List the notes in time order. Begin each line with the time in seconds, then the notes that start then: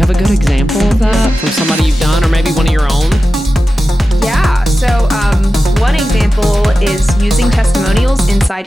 Already playing: F3 C4
0.03 F3, kick, closed hi-hat
0.14 F1 F3, snare, closed hi-hat
0.25 F1 G#3, kick, closed hi-hat, open hi-hat
0.36 F1, closed hi-hat
0.47 F3, kick, snare, closed hi-hat
0.58 F1 F3, closed hi-hat
0.69 C#4, snare, closed hi-hat, open hi-hat
0.80 F1 F3, snare, closed hi-hat
0.91 F3, kick, closed hi-hat, reverse cymbal
1.02 F1, closed hi-hat
1.13 F1 F#3, snare, closed hi-hat, open hi-hat
1.24 F1 C4, snare, closed hi-hat
1.46 snare
1.57 snare
1.69 snare
1.79 F3, kick, closed hi-hat, mid tom, crash, tambourine
1.91 F1, closed hi-hat, tambourine
2.01 F1 D#3, closed hi-hat, open hi-hat, mid tom, tambourine
2.12 F1 F3, closed hi-hat, tambourine
2.24 kick, snare, closed hi-hat, mid tom, tambourine
2.34 F1 F3, snare, closed hi-hat, tambourine
2.46 C#4, closed hi-hat, open hi-hat, mid tom, tambourine
2.57 F1 F3, snare, closed hi-hat, tambourine
2.68 F3, kick, closed hi-hat, mid tom, tambourine
2.79 F1, snare, closed hi-hat, tambourine
2.90 F1 D#3, closed hi-hat, open hi-hat, mid tom, tambourine
3.01 F1, snare, closed hi-hat, tambourine
3.12 F3, kick, snare, closed hi-hat, mid tom, tambourine
3.23 F1 F3, closed hi-hat, tambourine
3.34 C#4, closed hi-hat, open hi-hat, mid tom, tambourine
3.45 F1, closed hi-hat, tambourine
3.56 F3, kick, closed hi-hat, mid tom, tambourine
3.67 F1, snare, closed hi-hat, tambourine
3.78 F1 D#3, closed hi-hat, open hi-hat, mid tom, tambourine
3.89 F1 F3, closed hi-hat, tambourine
4.00 kick, snare, closed hi-hat, mid tom, tambourine
4.11 F1 F3, closed hi-hat, tambourine
4.22 C#4, closed hi-hat, open hi-hat, mid tom, tambourine
4.33 F1 F3, snare, closed hi-hat, tambourine
4.44 F3, kick, closed hi-hat, mid tom, tambourine
4.55 F1, closed hi-hat, tambourine
4.66 F1 D#3, closed hi-hat, open hi-hat, mid tom, tambourine
4.77 F1, closed hi-hat, tambourine
4.88 F3, kick, snare, closed hi-hat, mid tom, tambourine
4.99 F1 F3, closed hi-hat, tambourine
5.10 C#4, closed hi-hat, open hi-hat, mid tom, tambourine
5.21 F1, snare, closed hi-hat, tambourine
5.32 F3, kick, closed hi-hat, mid tom, tambourine
5.43 F1, closed hi-hat, tambourine
5.54 F1 D#3, closed hi-hat, open hi-hat, mid tom, tambourine
5.65 F1 F3, closed hi-hat, tambourine
5.76 kick, snare, closed hi-hat, mid tom, tambourine
5.87 F1 F3, snare, closed hi-hat, tambourine
5.98 C#4, closed hi-hat, open hi-hat, mid tom, tambourine
6.09 F1 F3, snare, closed hi-hat, tambourine
6.20 F3, kick, closed hi-hat, mid tom, tambourine
6.31 F1, snare, closed hi-hat, tambourine
6.42 F1 D#3, closed hi-hat, open hi-hat, mid tom, tambourine
6.54 F1, snare, closed hi-hat, tambourine
6.65 F3, kick, snare, closed hi-hat, mid tom, tambourine
6.76 F1 F3, closed hi-hat, tambourine
6.86 C#4, closed hi-hat, open hi-hat, mid tom, tambourine
6.98 F1, closed hi-hat, tambourine
7.09 F3, kick, closed hi-hat, mid tom, tambourine
7.20 F1, snare, closed hi-hat, tambourine
7.31 F1 D#3, closed hi-hat, open hi-hat, mid tom, tambourine
7.42 F1 F3, closed hi-hat, tambourine
7.53 kick, snare, closed hi-hat, mid tom, tambourine
7.64 F1 F3, closed hi-hat, tambourine
7.75 C#4, closed hi-hat, open hi-hat, mid tom, tambourine
7.86 F1 F3, snare, closed hi-hat, tambourine
7.97 F3, kick, closed hi-hat, mid tom, tambourine
8.08 F1, closed hi-hat, tambourine
8.19 F1 F3, closed hi-hat, open hi-hat, mid tom, tambourine
8.30 F1, closed hi-hat, tambourine
8.41 F3, kick, snare, closed hi-hat, mid tom, tambourine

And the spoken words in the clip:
have a good example of mm-hmm. that from somebody you've done or maybe one of your own yeah so um, one example is using testimonials inside